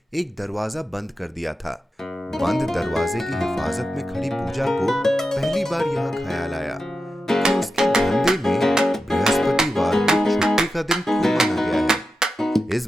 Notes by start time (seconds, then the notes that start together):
1.99 F#2
2.33 D#4
2.39 C#4
2.47 D#4
2.68 F4
2.82 F#4
2.96 G#4
3.20 F#4
3.32 F#2
3.41 F4
3.57 F#4
3.65 A#3
4.15 C#4
4.31 A#2
4.47 B2
4.64 C#3 A#4
4.88 B4
5.04 C#5
5.19 D#5
5.31 C#5
5.43 D#5
5.53 C#5
5.65 B4
5.79 A#4
5.96 C#3
6.13 G#4
6.30 F#4
6.80 F3
7.28 F#2 C#3 F#3 A#3 C#4 G#4
7.45 F#3 A#3 C#4 G#4, clap
7.62 muted nylon-string guitar stroke
7.78 F#3 A#3 C#4 G#4, clap
7.94 F#2 C#3 F#3 A#3 C#4 G#4, clap
8.11 F#3 A#3 C#4 G#4
8.27 muted nylon-string guitar stroke, clap
8.44 F#3 A#3 C#4 G#4
8.61 F#2 C#3 F#3 A#3 C#4 G#4
8.77 F#3 A#3 C#4 G#4, clap
8.94 muted nylon-string guitar stroke
9.10 F#3 A#3 C#4 G#4
9.26 F#2 C#3 F#3 A#3 C#4 G#4, clap
9.43 F#3 A#3 C#4 G#4
9.59 muted nylon-string guitar stroke, clap
9.75 F#3 A#3 C#4 G#4
9.91 G#2 D#3 G#3 B3 D#4 G#4
10.08 G#3 B3 D#4 G#4, clap
10.25 G#3 B3 D#4 G#4
10.41 G#3 B3 D#4 G#4, clap
10.58 muted nylon-string guitar stroke, clap
10.91 clap
11.07 G#3 B3 D#4 G#4
11.23 B2 F#3 B3 D#4 F#4
11.39 B3 D#4 F#4, clap
11.56 F#3 B3 D#4 F#4
11.73 B3 D#4 F#4
11.90 muted nylon-string guitar stroke, clap
12.22 clap
12.39 B3 D#4 F#4
12.55 muted nylon-string guitar stroke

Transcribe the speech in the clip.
एक दरवाज़ा बंद कर दिया था। बंद दरवाजे की हिफाजत में खड़ी पूजा को पहली बार यह ख्याल आया कि उसके धंधे में बृहस्पतिवार को छुट्टी का दिन क्यों माना गया है। इस